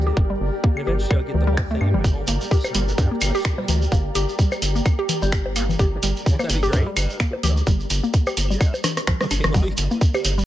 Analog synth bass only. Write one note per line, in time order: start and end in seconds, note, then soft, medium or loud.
0.00 0.12 D2 medium
0.17 0.35 G1 loud
0.40 0.50 G1 loud
0.87 1.06 G1 medium
1.34 1.77 D2 medium
1.81 1.96 G2 loud
1.94 2.02 G1 medium
2.04 2.23 G1 loud
2.28 2.38 G1 loud
2.75 2.93 G1 medium
2.98 3.08 G2 loud
3.21 3.31 G1 medium
3.68 3.87 D2 medium
3.92 4.10 G1 loud
4.15 4.25 G1 loud
4.62 4.81 G1 medium
5.22 5.75 G1 medium
5.79 5.98 G1 loud
6.03 6.13 G1 loud
6.50 6.68 G1 medium
6.73 6.83 G2 loud
6.96 7.06 G1 loud
7.43 7.62 D2 medium
7.67 7.85 G1 medium
7.90 8.00 G1 loud
8.37 8.56 G1 medium
9.07 9.17 C2 medium
9.31 9.41 G1 medium
9.44 9.52 G1 medium
9.54 9.73 G1 loud
9.78 9.88 G1 loud
10.25 10.43 G1 medium